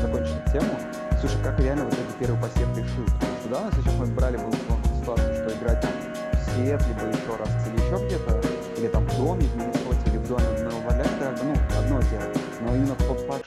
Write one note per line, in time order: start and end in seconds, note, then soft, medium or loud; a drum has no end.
0.00 0.34 D#2 loud
0.00 0.55 D#3 medium
0.00 0.56 F#3 medium
0.00 0.56 A#3 medium
0.00 0.56 C#4 medium
0.00 0.56 F#4 loud
0.00 0.25 C#5 loud
0.13 shaker medium
0.27 2.53 D#5 medium
0.27 closed hi-hat medium
0.47 kick medium
0.47 shaker medium
0.60 1.24 D#3 loud
0.60 1.24 F#3 medium
0.60 1.26 A#3 medium
0.60 1.26 C#4 medium
0.60 1.25 F#4 loud
0.60 snare loud
0.60 snare medium
0.60 closed hi-hat medium
0.60 shaker medium
0.79 shaker soft
0.93 closed hi-hat medium
0.93 shaker medium
1.11 1.22 C#2 medium
1.11 kick loud
1.11 shaker soft
1.25 1.51 G#1 loud
1.25 1.72 D#3 medium
1.25 1.72 F#3 medium
1.25 1.73 G#3 medium
1.25 1.73 C4 medium
1.25 1.73 F#4 loud
1.25 closed hi-hat loud
1.25 shaker medium
1.44 shaker soft
1.58 kick medium
1.58 closed hi-hat medium
1.75 2.50 D#3 medium
1.75 2.50 F#3 medium
1.75 2.50 G#3 medium
1.75 2.50 C4 medium
1.75 2.51 F#4 loud
1.75 shaker medium
1.91 snare loud
1.91 closed hi-hat loud
1.91 shaker medium
2.09 shaker medium
2.23 2.38 A#1 loud
2.23 closed hi-hat medium
2.23 shaker medium
2.43 closed hi-hat soft
2.43 shaker medium
2.55 2.95 B1 loud
2.55 3.16 F#3 medium
2.55 3.17 B3 medium
2.55 3.17 D#4 loud
2.55 kick loud
2.55 closed hi-hat medium
2.55 shaker medium
2.74 shaker medium
2.88 closed hi-hat medium
3.07 kick loud
3.07 shaker medium
3.20 3.86 F#3 medium
3.20 3.86 B3 medium
3.20 3.87 D#4 loud
3.20 snare loud
3.20 snare medium
3.20 closed hi-hat medium
3.20 shaker medium
3.40 shaker soft
3.54 closed hi-hat medium
3.54 shaker medium
3.72 3.83 A#1 medium
3.72 kick loud
3.72 shaker soft
3.85 4.11 A#1 loud
3.85 4.32 C#3 medium
3.85 4.33 F3 medium
3.85 4.33 G#3 medium
3.85 4.33 A#3 medium
3.85 4.33 F4 loud
3.85 kick medium
3.85 shaker medium
3.89 closed hi-hat loud
4.05 shaker soft
4.19 kick loud
4.19 closed hi-hat medium
4.19 shaker medium
4.36 4.80 C#3 medium
4.36 4.80 F3 medium
4.36 4.81 G#3 medium
4.36 4.81 A#3 medium
4.36 4.81 F4 loud
4.36 shaker soft
4.51 snare loud
4.51 closed hi-hat loud
4.51 shaker medium
4.70 kick medium
4.70 shaker medium
4.83 4.99 C#2 medium
4.83 5.14 C#3 medium
4.83 5.14 F3 medium
4.83 5.14 G#3 medium
4.83 5.15 A#3 medium
4.83 5.15 F4 medium
4.83 kick medium
4.83 closed hi-hat medium
4.83 shaker medium
5.04 shaker medium
5.16 5.56 D#2 loud
5.16 5.77 D#3 loud
5.16 5.77 F#3 medium
5.16 5.78 A#3 medium
5.16 5.78 C#4 medium
5.16 5.78 F#4 loud
5.16 5.46 C#5 loud
5.16 kick loud
5.16 closed hi-hat medium
5.16 shaker medium
5.35 shaker medium
5.49 7.74 D#5 medium
5.49 closed hi-hat medium
5.49 shaker soft
5.68 kick medium
5.68 shaker medium
5.82 6.46 D#3 loud
5.82 6.46 F#3 medium
5.82 6.48 A#3 medium
5.82 6.48 C#4 loud
5.82 6.47 F#4 loud
5.82 snare loud
5.82 closed hi-hat medium
5.82 shaker medium
6.01 shaker soft
6.15 closed hi-hat medium
6.15 shaker medium
6.33 6.44 C#2 medium
6.33 kick loud
6.33 shaker soft
6.47 6.72 G#1 loud
6.47 6.94 D#3 medium
6.47 6.94 F#3 medium
6.47 6.94 G#3 medium
6.47 6.95 C4 medium
6.47 6.95 F#4 loud
6.47 closed hi-hat loud
6.47 shaker medium
6.65 shaker soft
6.80 kick loud
6.80 closed hi-hat medium
6.80 shaker medium
6.97 7.71 D#3 medium
6.97 7.72 F#3 medium
6.97 7.72 G#3 medium
6.97 7.72 C4 medium
6.97 7.72 F#4 loud
6.97 shaker medium
7.12 snare loud
7.12 closed hi-hat loud
7.12 shaker medium
7.31 shaker medium
7.45 7.59 A#1 loud
7.45 closed hi-hat medium
7.64 shaker medium
7.77 8.17 B1 loud
7.77 8.38 F#3 medium
7.77 8.38 B3 medium
7.77 8.39 D#4 loud
7.77 8.07 B4 loud
7.77 kick loud
7.77 closed hi-hat loud
7.77 shaker medium
7.96 shaker medium
8.09 10.35 A#4 medium
8.09 closed hi-hat medium
8.09 shaker soft
8.29 kick loud
8.29 shaker medium
8.41 9.08 F#3 medium
8.41 9.08 B3 medium
8.41 9.08 D#4 loud
8.41 snare loud
8.41 closed hi-hat medium
8.41 shaker medium
8.62 snare soft
8.62 shaker soft
8.75 closed hi-hat medium
8.75 shaker medium
8.94 9.05 A#1 loud
8.94 kick loud
8.94 shaker soft
9.07 9.33 A#1 loud
9.07 9.54 C#3 medium
9.07 9.54 F3 medium
9.07 9.55 G#3 medium
9.07 9.55 A#3 medium
9.07 9.55 F4 loud
9.07 shaker medium
9.11 closed hi-hat loud
9.26 shaker soft
9.41 kick loud
9.41 closed hi-hat medium
9.41 shaker medium
9.58 10.02 C#3 loud
9.58 10.02 F3 medium
9.58 10.02 G#3 medium
9.58 10.03 A#3 medium
9.58 10.03 F4 loud
9.58 shaker medium
9.73 snare loud
9.73 closed hi-hat loud
9.73 shaker medium
9.91 kick medium
9.91 shaker medium
10.05 10.21 C#2 loud
10.05 10.36 C#3 medium
10.05 10.36 F3 medium
10.05 10.36 G#3 medium
10.05 10.36 A#3 medium
10.05 10.37 F4 medium
10.05 kick medium
10.05 closed hi-hat medium
10.25 shaker medium
10.38 10.77 D#2 loud
10.38 10.99 D#3 loud
10.38 10.99 F#3 medium
10.38 10.99 A#3 medium
10.38 11.00 C#4 medium
10.38 11.00 F#4 loud
10.38 10.68 C#5 loud
10.38 kick loud
10.38 closed hi-hat loud
10.38 shaker medium
10.57 shaker medium
10.70 12.97 D#5 medium
10.70 closed hi-hat medium
10.70 shaker soft
10.90 kick loud
10.90 shaker medium
11.03 11.67 D#3 medium
11.03 11.68 F#3 medium
11.03 11.69 A#3 medium
11.03 11.70 C#4 loud
11.03 11.69 F#4 loud
11.03 snare loud
11.03 snare medium
11.03 closed hi-hat medium
11.03 shaker medium
11.22 shaker soft
11.36 closed hi-hat medium
11.36 shaker medium
11.54 11.66 C#2 medium
11.54 kick loud
11.54 shaker soft
11.69 11.94 G#1 loud
11.69 12.16 D#3 loud
11.69 12.16 F#3 medium
11.69 12.16 G#3 medium
11.69 12.16 C4 medium
11.69 12.17 F#4 loud
11.69 closed hi-hat loud
11.69 shaker medium
11.87 shaker soft
12.01 kick loud
12.01 closed hi-hat medium
12.01 shaker medium
12.19 12.93 D#3 loud
12.19 12.93 F#3 medium
12.19 12.94 G#3 medium
12.19 12.94 C4 medium
12.19 12.94 F#4 loud
12.19 shaker medium
12.34 snare loud
12.34 closed hi-hat loud
12.34 shaker medium
12.52 shaker medium
12.67 12.81 A#1 loud
12.67 open hi-hat medium
12.86 closed hi-hat soft
12.86 shaker medium
12.99 13.41 F#3 medium
12.99 13.41 B3 medium
12.99 13.41 D#4 loud
12.99 13.29 B4 loud
12.99 kick loud
12.99 closed hi-hat loud
12.99 shaker medium
13.18 shaker medium
13.31 13.41 A#4 medium
13.31 closed hi-hat medium
13.31 shaker soft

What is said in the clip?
закончить эту тему. Слушай, как реально в итоге первый посев решил? Потому что, да, ну, если сейчас мы брали бы условно ситуацию, что играть там в Сиэтле бы еще раз или еще где-то, или там в доме в Миннесоте, или в доме в Новом Орлеане, это как бы, ну, одно дело. Но именно тот факт,